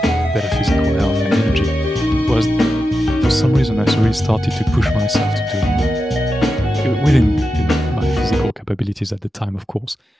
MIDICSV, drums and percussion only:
0, 0, Header, 1, 2, 480
1, 0, Start_track
1, 0, Key_signature, 5, "minor"
1, 0, Tempo, 636943
1, 515, Time_signature, 4, 2, 24, 8
1, 6409, End_track
2, 0, Start_track
2, 0, Title_t, "Drums"
2, 25, Note_on_c, 9, 42, 89
2, 29, Note_on_c, 9, 38, 109
2, 100, Note_off_c, 9, 42, 0
2, 104, Note_off_c, 9, 38, 0
2, 266, Note_on_c, 9, 46, 88
2, 342, Note_off_c, 9, 46, 0
2, 389, Note_on_c, 9, 42, 39
2, 392, Note_on_c, 9, 36, 77
2, 464, Note_off_c, 9, 42, 0
2, 468, Note_off_c, 9, 36, 0
2, 508, Note_on_c, 9, 42, 88
2, 510, Note_on_c, 9, 36, 122
2, 584, Note_off_c, 9, 42, 0
2, 586, Note_off_c, 9, 36, 0
2, 632, Note_on_c, 9, 42, 42
2, 707, Note_off_c, 9, 42, 0
2, 751, Note_on_c, 9, 36, 88
2, 751, Note_on_c, 9, 42, 64
2, 755, Note_on_c, 9, 38, 34
2, 826, Note_off_c, 9, 42, 0
2, 827, Note_off_c, 9, 36, 0
2, 830, Note_off_c, 9, 38, 0
2, 877, Note_on_c, 9, 42, 38
2, 952, Note_off_c, 9, 42, 0
2, 993, Note_on_c, 9, 42, 79
2, 997, Note_on_c, 9, 38, 109
2, 1068, Note_off_c, 9, 42, 0
2, 1072, Note_off_c, 9, 38, 0
2, 1116, Note_on_c, 9, 36, 82
2, 1191, Note_off_c, 9, 36, 0
2, 1235, Note_on_c, 9, 42, 61
2, 1310, Note_off_c, 9, 42, 0
2, 1473, Note_on_c, 9, 42, 77
2, 1549, Note_off_c, 9, 42, 0
2, 1598, Note_on_c, 9, 36, 85
2, 1673, Note_off_c, 9, 36, 0
2, 1715, Note_on_c, 9, 36, 83
2, 1715, Note_on_c, 9, 42, 59
2, 1790, Note_off_c, 9, 42, 0
2, 1791, Note_off_c, 9, 36, 0
2, 1841, Note_on_c, 9, 42, 41
2, 1917, Note_off_c, 9, 42, 0
2, 1956, Note_on_c, 9, 42, 82
2, 1960, Note_on_c, 9, 38, 113
2, 2032, Note_off_c, 9, 42, 0
2, 2035, Note_off_c, 9, 38, 0
2, 2197, Note_on_c, 9, 46, 80
2, 2273, Note_off_c, 9, 46, 0
2, 2320, Note_on_c, 9, 36, 76
2, 2320, Note_on_c, 9, 42, 38
2, 2395, Note_off_c, 9, 36, 0
2, 2396, Note_off_c, 9, 42, 0
2, 2437, Note_on_c, 9, 42, 82
2, 2438, Note_on_c, 9, 36, 119
2, 2513, Note_off_c, 9, 36, 0
2, 2513, Note_off_c, 9, 42, 0
2, 2561, Note_on_c, 9, 42, 41
2, 2636, Note_off_c, 9, 42, 0
2, 2678, Note_on_c, 9, 36, 90
2, 2679, Note_on_c, 9, 42, 61
2, 2754, Note_off_c, 9, 36, 0
2, 2754, Note_off_c, 9, 42, 0
2, 2915, Note_on_c, 9, 42, 83
2, 2919, Note_on_c, 9, 38, 107
2, 2991, Note_off_c, 9, 42, 0
2, 2994, Note_off_c, 9, 38, 0
2, 3040, Note_on_c, 9, 42, 41
2, 3041, Note_on_c, 9, 36, 78
2, 3115, Note_off_c, 9, 42, 0
2, 3116, Note_off_c, 9, 36, 0
2, 3156, Note_on_c, 9, 42, 65
2, 3231, Note_off_c, 9, 42, 0
2, 3394, Note_on_c, 9, 42, 88
2, 3470, Note_off_c, 9, 42, 0
2, 3518, Note_on_c, 9, 42, 45
2, 3520, Note_on_c, 9, 36, 85
2, 3593, Note_off_c, 9, 42, 0
2, 3595, Note_off_c, 9, 36, 0
2, 3636, Note_on_c, 9, 42, 64
2, 3637, Note_on_c, 9, 36, 89
2, 3711, Note_off_c, 9, 42, 0
2, 3713, Note_off_c, 9, 36, 0
2, 3762, Note_on_c, 9, 42, 47
2, 3837, Note_off_c, 9, 42, 0
2, 3877, Note_on_c, 9, 42, 92
2, 3881, Note_on_c, 9, 38, 115
2, 3953, Note_off_c, 9, 42, 0
2, 3956, Note_off_c, 9, 38, 0
2, 4119, Note_on_c, 9, 46, 87
2, 4194, Note_off_c, 9, 46, 0
2, 4241, Note_on_c, 9, 36, 84
2, 4242, Note_on_c, 9, 42, 42
2, 4316, Note_off_c, 9, 36, 0
2, 4318, Note_off_c, 9, 42, 0
2, 4359, Note_on_c, 9, 36, 112
2, 4359, Note_on_c, 9, 42, 88
2, 4434, Note_off_c, 9, 36, 0
2, 4434, Note_off_c, 9, 42, 0
2, 4484, Note_on_c, 9, 42, 42
2, 4559, Note_off_c, 9, 42, 0
2, 4601, Note_on_c, 9, 42, 69
2, 4677, Note_off_c, 9, 42, 0
2, 4723, Note_on_c, 9, 42, 43
2, 4798, Note_off_c, 9, 42, 0
2, 4841, Note_on_c, 9, 42, 85
2, 4845, Note_on_c, 9, 38, 102
2, 4916, Note_off_c, 9, 42, 0
2, 4920, Note_off_c, 9, 38, 0
2, 4962, Note_on_c, 9, 36, 82
2, 5037, Note_off_c, 9, 36, 0
2, 5082, Note_on_c, 9, 42, 64
2, 5086, Note_on_c, 9, 38, 38
2, 5157, Note_off_c, 9, 42, 0
2, 5161, Note_off_c, 9, 38, 0
2, 5318, Note_on_c, 9, 42, 88
2, 5393, Note_off_c, 9, 42, 0
2, 5442, Note_on_c, 9, 36, 83
2, 5517, Note_off_c, 9, 36, 0
2, 5559, Note_on_c, 9, 36, 89
2, 5561, Note_on_c, 9, 42, 62
2, 5634, Note_off_c, 9, 36, 0
2, 5636, Note_off_c, 9, 42, 0
2, 5686, Note_on_c, 9, 42, 42
2, 5761, Note_off_c, 9, 42, 0
2, 5801, Note_on_c, 9, 42, 81
2, 5805, Note_on_c, 9, 38, 112
2, 5876, Note_off_c, 9, 42, 0
2, 5880, Note_off_c, 9, 38, 0
2, 6036, Note_on_c, 9, 46, 87
2, 6112, Note_off_c, 9, 46, 0
2, 6159, Note_on_c, 9, 36, 80
2, 6160, Note_on_c, 9, 42, 40
2, 6234, Note_off_c, 9, 36, 0
2, 6235, Note_off_c, 9, 42, 0
2, 6276, Note_on_c, 9, 36, 110
2, 6276, Note_on_c, 9, 42, 87
2, 6351, Note_off_c, 9, 42, 0
2, 6352, Note_off_c, 9, 36, 0
2, 6409, End_track
0, 0, End_of_file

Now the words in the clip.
better physical health and energy, was for some reason I really started to push myself to doing more within you know my physical capabilities at the time, of course.